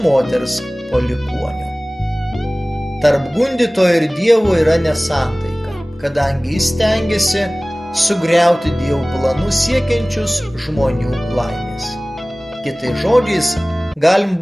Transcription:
0.00 0.24 A1 medium
0.00 0.18 A3 medium
0.00 0.19 D4 soft
0.00 0.20 E4 medium
0.00 0.20 F#4 soft
0.00 0.21 B4 medium
0.00 0.23 E5 medium
0.20 0.90 B1 loud
0.20 2.28 A3 medium
0.20 2.29 C#4 medium
0.20 2.30 D#4 medium
0.20 0.60 D#5 medium
0.25 2.31 F#4 medium
0.25 2.32 B4 medium
0.59 0.93 C#5 medium
0.94 1.95 C#2 medium
0.94 1.29 B4 medium
1.28 2.34 F#5 medium
1.99 2.31 G#1 medium
2.32 3.04 G1 loud
2.32 4.39 A3 medium
2.32 4.40 D4 medium
2.32 4.41 F4 medium
2.32 3.05 G5 medium
2.36 4.41 G4 medium
2.36 2.42 A4 medium
2.44 4.45 B4 medium
3.04 4.40 F1 medium
3.04 3.35 F5 medium
3.33 3.40 E5 medium
3.40 4.12 F5 medium
4.10 4.19 D5 medium
4.42 5.11 E1 loud
4.42 6.49 A3 medium
4.42 6.50 D4 medium
4.42 6.51 E4 medium
4.42 5.81 A4 medium
4.46 6.52 F#4 medium
4.46 6.53 B4 medium
5.15 6.16 F#1 medium
6.21 6.52 F1 medium
6.53 8.62 E1 loud
6.53 8.60 G#3 medium
6.53 8.61 D4 medium
6.53 8.62 E4 medium
6.58 8.63 F#4 medium
6.58 8.64 B4 medium
6.91 7.23 D5 medium
7.27 7.62 F#5 loud
7.60 10.37 B2 medium
7.60 10.37 G#3 medium
7.60 10.37 E4 medium
7.60 7.97 G#5 loud
7.97 8.31 E5 medium
8.32 9.03 E5 medium
8.64 9.32 E1 loud
8.64 10.71 G#3 medium
8.64 10.72 D4 medium
8.64 10.73 E4 medium
8.69 10.73 F#4 medium
8.69 10.74 B4 medium
9.03 9.38 F#5 medium
9.36 9.67 F#1 loud
9.36 9.72 E5 medium
9.71 10.41 F#1 loud
9.71 10.46 D5 medium
10.41 10.73 A#1 medium
10.74 12.87 A1 loud
10.74 12.47 C#3 medium
10.74 12.82 C#3 medium
10.74 12.81 A3 medium
10.74 12.47 B3 medium
10.74 12.83 E4 medium
10.74 12.47 F#4 medium
10.79 12.84 G#4 medium
10.79 12.85 B4 medium
11.13 11.48 D5 medium
11.49 11.83 F#5 medium
11.84 12.18 G#5 loud
12.18 12.52 E5 medium
12.53 13.22 E5 loud
12.84 13.53 D2 loud
12.84 13.94 D3 medium
12.84 13.94 A3 medium
12.84 13.94 D4 medium
12.84 13.94 F4 medium
12.89 13.94 F4 medium
12.89 13.94 A4 medium
13.23 13.57 F5 medium
13.57 13.88 E2 loud
13.57 13.92 E5 medium

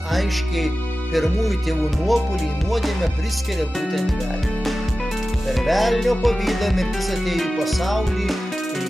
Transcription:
0.00 0.10 E2 loud
0.00 0.16 G3 medium
0.00 0.18 E4 medium
0.00 0.12 F#4 medium
0.00 1.89 F#5 medium
0.11 1.21 B1 loud
0.11 1.99 B3 medium
0.11 2.00 D#4 medium
0.11 1.98 F#4 medium
0.11 1.91 B4 medium
0.11 1.91 D#6 medium
1.25 1.90 B1 loud
1.92 2.59 C2 loud
1.92 3.80 G3 medium
1.92 4.93 C4 medium
1.92 3.76 E4 medium
1.92 3.73 C5 medium
1.92 3.73 G5 medium
1.92 7.35 E6 medium
1.92 kick loud
1.92 closed hi-hat medium
2.16 closed hi-hat medium
2.38 closed hi-hat medium
2.61 3.05 C2 loud
2.61 kick medium
2.84 snare loud
2.84 clap medium
3.07 3.72 C2 loud
3.07 kick medium
3.29 closed hi-hat medium
3.37 closed hi-hat medium
3.45 closed hi-hat medium
3.52 closed hi-hat medium
3.74 5.54 F#3 medium
3.74 4.07 F#3 medium
3.74 6.55 D4 medium
3.74 5.56 E4 medium
3.74 4.07 F#4 loud
3.74 5.55 D5 medium
3.74 5.55 F#5 medium
3.74 closed hi-hat medium
3.98 closed hi-hat medium
4.09 4.42 D1 loud
4.09 4.20 A3 medium
4.09 4.20 A4 medium
4.09 kick loud
4.09 closed hi-hat soft
4.20 closed hi-hat medium
4.43 4.87 D1 loud
4.43 4.65 A3 medium
4.43 4.65 A4 medium
4.43 kick medium
4.43 closed hi-hat medium
4.66 4.98 A3 medium
4.66 4.98 A4 medium
4.66 snare loud
4.66 clap medium
4.89 5.32 D1 loud
4.89 kick medium
4.89 closed hi-hat medium
5.00 5.11 B3 medium
5.00 5.11 B4 medium
5.11 5.54 A3 medium
5.11 5.54 A4 medium
5.11 closed hi-hat medium
5.17 closed hi-hat medium
5.23 closed hi-hat medium
5.28 closed hi-hat medium
5.34 5.56 D1 loud
5.34 kick medium
5.34 open hi-hat medium
5.55 6.22 E1 loud
5.55 7.44 F#3 medium
5.55 5.89 B3 medium
5.55 7.45 E4 medium
5.55 7.37 F#4 medium
5.55 7.40 F#4 medium
5.55 5.89 B4 loud
5.55 8.89 F#5 medium
5.55 kick loud
5.55 closed hi-hat medium
5.79 closed hi-hat medium
5.91 6.02 A3 medium
5.91 6.02 A4 medium
6.02 closed hi-hat medium
6.25 6.61 E1 loud
6.25 6.47 G3 medium
6.25 6.46 G4 medium
6.25 kick medium
6.48 6.80 F#3 medium
6.48 6.80 F#4 medium
6.48 snare loud
6.48 clap medium
6.59 6.70 E2 loud
6.70 7.36 E1 loud
6.70 kick medium
6.82 6.93 A3 medium
6.82 6.93 A4 medium
6.93 7.15 G3 medium
6.93 7.15 G4 medium
6.93 closed hi-hat medium
7.01 closed hi-hat medium
7.08 closed hi-hat medium
7.16 7.38 F#3 medium
7.16 7.37 F#4 medium
7.16 closed hi-hat medium
7.38 8.89 B3 medium
7.38 7.71 D#4 loud
7.38 8.89 D#4 medium
7.38 8.89 F#4 medium
7.38 8.89 B4 medium
7.38 7.71 D#5 medium
7.38 8.89 D#6 medium
7.38 closed hi-hat medium
7.61 closed hi-hat soft
7.67 closed hi-hat medium
7.73 8.05 B1 loud
7.73 7.84 F#3 medium
7.73 7.83 F#4 medium
7.73 kick loud
7.73 closed hi-hat medium
7.78 closed hi-hat medium
7.84 closed hi-hat medium
8.07 8.29 B1 loud
8.07 8.50 F#3 medium
8.07 8.50 F#4 medium
8.07 kick medium
8.07 closed hi-hat medium
8.29 snare loud
8.29 clap medium
8.52 8.73 D#4 medium
8.52 8.74 D#5 medium
8.52 closed hi-hat medium
8.58 closed hi-hat medium
8.64 closed hi-hat medium
8.69 closed hi-hat medium
8.75 8.89 F#3 medium
8.75 8.89 F#4 medium
8.75 closed hi-hat medium
8.81 closed hi-hat medium

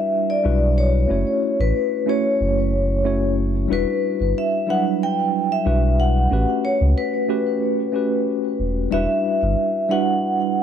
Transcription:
0.00 0.44 G3 medium
0.00 0.44 D4 medium
0.00 0.44 E4 medium
0.00 0.45 F#4 medium
0.00 0.46 B4 medium
0.00 0.31 E5 loud
0.30 0.79 D5 medium
0.44 1.06 B1 medium
0.44 1.05 G3 medium
0.44 1.06 D4 medium
0.44 1.06 E4 medium
0.44 1.06 F#4 medium
0.44 1.06 B4 medium
0.78 1.56 C#5 medium
1.08 1.24 F#1 loud
1.08 2.03 A3 medium
1.08 2.03 C#4 medium
1.08 2.04 E4 medium
1.08 2.04 F#4 medium
1.08 2.04 C#5 medium
1.60 1.73 A1 medium
1.60 2.10 B4 medium
2.06 3.01 A3 medium
2.06 3.01 C#4 medium
2.06 3.02 E4 medium
2.06 3.02 F#4 medium
2.06 3.02 C#5 medium
2.06 3.35 C#5 medium
2.41 3.67 F#1 loud
3.05 3.66 A3 medium
3.05 3.66 C#4 medium
3.05 3.67 E4 medium
3.05 3.67 F#4 medium
3.05 3.67 C#5 medium
3.68 3.85 E1 loud
3.68 4.63 G3 medium
3.68 4.64 D4 medium
3.68 4.64 E4 medium
3.68 4.65 F#4 medium
3.68 4.65 B4 medium
3.73 4.39 B4 medium
4.20 4.33 G1 medium
4.38 4.70 E5 medium
4.67 5.63 F#3 medium
4.67 5.62 G3 medium
4.67 5.62 D4 medium
4.67 5.63 E4 medium
4.67 5.63 B4 medium
4.67 4.84 F#5 loud
5.03 5.53 G5 loud
5.52 6.01 E5 medium
5.65 6.27 B1 medium
5.65 6.27 G3 medium
5.65 6.27 D4 medium
5.65 6.28 E4 medium
5.65 6.28 F#4 medium
5.65 6.28 B4 medium
6.00 6.66 F#5 medium
6.30 6.46 A1 loud
6.30 7.25 A3 medium
6.30 7.25 C#4 medium
6.30 7.26 F#4 medium
6.30 7.26 G4 medium
6.30 7.26 B4 medium
6.65 6.79 C#5 medium
6.81 6.94 C#2 loud
6.98 8.56 B4 medium
7.28 7.91 A3 medium
7.28 7.91 C#4 medium
7.28 7.91 F#4 medium
7.28 7.92 G4 medium
7.28 7.92 B4 medium
7.92 8.87 A3 medium
7.92 8.88 C#4 medium
7.92 8.88 F#4 medium
7.92 8.89 G4 medium
7.92 8.89 B4 medium
8.59 8.87 E1 medium
8.91 9.07 E1 loud
8.91 9.86 G3 medium
8.91 9.86 D4 medium
8.91 9.86 E4 medium
8.91 9.87 F#4 medium
8.91 9.87 B4 medium
8.91 9.93 E5 loud
9.42 9.55 G1 loud
9.89 10.62 G3 medium
9.89 10.62 D4 medium
9.89 10.62 E4 medium
9.89 10.62 F#4 medium
9.89 10.62 B4 medium
9.89 10.62 F#5 loud

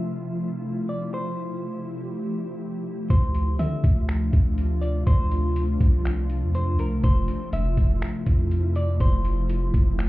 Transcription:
0.00 3.06 C3 medium
0.00 3.06 F3 medium
0.00 3.06 A3 medium
0.00 3.06 E4 medium
0.00 1.09 F4 medium
0.00 0.12 E5 medium
0.89 1.12 D5 medium
1.14 3.08 G4 medium
1.14 2.08 C5 loud
3.10 3.57 D2 loud
3.10 10.08 C3 medium
3.10 10.08 F3 medium
3.10 10.08 A3 medium
3.10 7.00 D4 medium
3.10 7.00 F4 medium
3.10 3.56 C5 loud
3.10 kick loud
3.10 closed hi-hat medium
3.35 closed hi-hat medium
3.59 3.83 D3 loud
3.59 4.06 E5 medium
3.59 closed hi-hat medium
3.84 4.31 D2 loud
3.84 kick loud
3.84 closed hi-hat medium
4.09 finger snap loud
4.09 closed hi-hat medium
4.33 5.04 D2 loud
4.33 kick loud
4.33 closed hi-hat medium
4.58 closed hi-hat medium
4.81 5.05 D5 medium
4.81 closed hi-hat medium
5.07 5.78 D2 loud
5.07 6.01 C5 loud
5.07 kick loud
5.07 closed hi-hat medium
5.31 closed hi-hat medium
5.56 closed hi-hat medium
5.81 6.44 C2 loud
5.81 kick loud
5.81 closed hi-hat medium
6.05 finger snap loud
6.05 closed hi-hat medium
6.30 closed hi-hat medium
6.42 6.74 F2 loud
6.55 6.78 C5 medium
6.55 closed hi-hat medium
6.73 7.02 C2 loud
6.79 7.03 A#4 medium
6.79 closed hi-hat medium
7.04 7.27 F1 loud
7.04 10.08 E4 medium
7.04 10.08 F4 medium
7.04 7.50 C5 medium
7.04 kick loud
7.04 closed hi-hat medium
7.28 closed hi-hat medium
7.53 7.76 F1 loud
7.53 7.99 E5 medium
7.53 closed hi-hat medium
7.77 8.01 F1 loud
7.77 kick loud
7.77 closed hi-hat medium
8.02 finger snap loud
8.02 closed hi-hat medium
8.26 8.97 F2 loud
8.26 kick loud
8.26 closed hi-hat medium
8.51 closed hi-hat medium
8.76 8.99 D5 medium
8.76 closed hi-hat medium
9.00 9.71 F1 loud
9.00 9.95 C5 loud
9.00 kick loud
9.00 closed hi-hat medium
9.25 closed hi-hat medium
9.49 closed hi-hat medium
9.74 10.08 F1 loud
9.74 kick loud
9.74 closed hi-hat medium
9.99 finger snap loud
9.99 closed hi-hat medium

